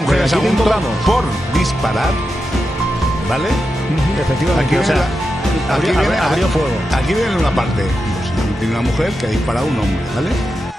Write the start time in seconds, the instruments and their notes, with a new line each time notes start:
Already playing: distorted electric guitar C4, string machine C6
0.09 picked electric bass F1, distorted electric guitar F2 C3 F3 A3 C4 F4, string machine A4 F5, overdriven electric guitar A4, glockenspiel C6, kick, crash
0.33 picked electric bass F1, distorted electric guitar A3 C4 F4, closed hi-hat
0.37 distorted electric guitar F3
0.46 closed hi-hat
0.55 picked electric bass F1, distorted electric guitar F2 C3 F3, upright piano A5, kick, snare, clap, closed hi-hat
0.59 distorted electric guitar A3 C4 F4, overdriven electric guitar A4
0.70 closed hi-hat
0.81 picked electric bass A#1, distorted electric guitar F3 A3 C4 F4, overdriven electric guitar A4, closed hi-hat
1.05 picked electric bass D#2, overdriven electric guitar F3 C4, upright piano C6, kick, closed hi-hat
1.10 overdriven electric guitar F4 A4
1.31 picked electric bass F1, distorted electric guitar F3 A3 C4 F4, overdriven electric guitar A4, clap, closed hi-hat
1.54 picked electric bass C2, distorted electric guitar F3 A3 C4 F4, upright piano C6, kick, snare, clap, closed hi-hat
1.59 overdriven electric guitar A4
1.68 closed hi-hat
1.79 closed hi-hat
2.03 picked electric bass F1, distorted electric guitar F2 C3 F3 A3 C4 F4, upright piano D6, kick, closed hi-hat
2.08 overdriven electric guitar A4
2.28 picked electric bass F1, distorted electric guitar F3 A3 C4 F4, closed hi-hat
2.41 closed hi-hat
2.53 picked electric bass F1, distorted electric guitar F2 C3 F3 A3 C4 F4, overdriven electric guitar A4, kick, snare, clap, closed hi-hat
2.66 closed hi-hat
2.76 picked electric bass A#1, distorted electric guitar C4 F4, overdriven electric guitar A4, closed hi-hat
2.80 distorted electric guitar F3 A3, upright piano C6
2.99 picked electric bass D#2, overdriven electric guitar F3 C4 F4, upright piano C6, kick, closed hi-hat
3.03 overdriven electric guitar A4
3.15 closed hi-hat
3.24 picked electric bass F1, distorted electric guitar F3 A3 C4 F4, overdriven electric guitar A4, clap, closed hi-hat
3.49 picked electric bass C2, distorted electric guitar F3 A3 C4 F4, overdriven electric guitar A4, upright piano A5, kick, snare, clap, closed hi-hat
3.74 closed hi-hat
3.94 picked electric bass F1, distorted electric guitar F2 C3 F3 A3 C4 F4, glockenspiel G#5, kick, closed hi-hat
4.01 overdriven electric guitar A4, glockenspiel A5
4.20 picked electric bass F1, distorted electric guitar F3 A3 C4 F4, closed hi-hat
4.36 closed hi-hat
4.44 picked electric bass F1, distorted electric guitar F2 C3 F3 A3 C4 F4, kick, snare, clap, closed hi-hat
4.49 overdriven electric guitar A4
4.59 closed hi-hat
4.68 picked electric bass A#1, distorted electric guitar F3 A3 C4 F4, overdriven electric guitar A4, upright piano G5, closed hi-hat
4.73 overdriven electric guitar C4 F4, snare
4.95 picked electric bass D#2, overdriven electric guitar F3 C4 F4 A4, kick, closed hi-hat
5.19 picked electric bass F1, distorted electric guitar F3 A3 C4 F4, overdriven electric guitar A4, upright piano A5, clap, closed hi-hat
5.24 overdriven electric guitar C4
5.43 picked electric bass C2, distorted electric guitar F3 A3, upright piano G5, kick, snare, clap, closed hi-hat
5.47 distorted electric guitar C4 F4, overdriven electric guitar A4
5.58 closed hi-hat
5.69 closed hi-hat
5.93 picked electric bass F1, distorted electric guitar F2 C3 F3 A3 C4 F4, overdriven electric guitar A4, upright piano F5, kick, closed hi-hat
6.17 picked electric bass F1, distorted electric guitar F3 A3 C4 F4, closed hi-hat
6.31 closed hi-hat
6.40 picked electric bass F1, distorted electric guitar F2 C3 F3 A3 C4 F4, kick, snare, clap, closed hi-hat
6.45 overdriven electric guitar A4
6.54 closed hi-hat
6.65 picked electric bass A#1, distorted electric guitar F3 A3 C4 F4, overdriven electric guitar A4, closed hi-hat
6.90 picked electric bass D#2, overdriven electric guitar F3 C4 F4 A4, kick, closed hi-hat
7.02 closed hi-hat
7.13 picked electric bass F1, distorted electric guitar F3 A3 C4 F4, overdriven electric guitar A4, clap, closed hi-hat
7.39 picked electric bass C2, distorted electric guitar F3 A3 C4 F4, overdriven electric guitar A4, kick, snare, clap
7.53 high tom
7.65 mid tom
7.76 floor tom
7.87 picked electric bass F1, distorted electric guitar F3 A3 C4 F4 A4, string machine A4 F5 C6, kick, closed hi-hat
8.13 picked electric bass F1, closed hi-hat
8.37 picked electric bass F1, kick, snare, closed hi-hat
8.61 picked electric bass F1, closed hi-hat
8.84 picked electric bass F1, overdriven electric guitar A3 C4 F4, kick, closed hi-hat
9.10 picked electric bass F1, closed hi-hat
9.34 picked electric bass D#2, kick, snare, closed hi-hat
9.58 picked electric bass F1, distorted electric guitar F3 A3 C4 F4 A4, closed hi-hat
9.80 picked electric bass F1, distorted electric guitar F3 A3 C4 F4 A4, kick, closed hi-hat
10.07 picked electric bass F1, closed hi-hat
10.31 picked electric bass F1, kick, snare, closed hi-hat
10.55 picked electric bass F1, closed hi-hat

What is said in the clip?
mujer en Sagunto por disparar, ¿vale? Efectivamente, Aquí o viene sea, la- abrió, viene- abrió fuego. Aquí viene una parte. Pues mantiene una mujer que ha disparado a un hombre, ¿vale?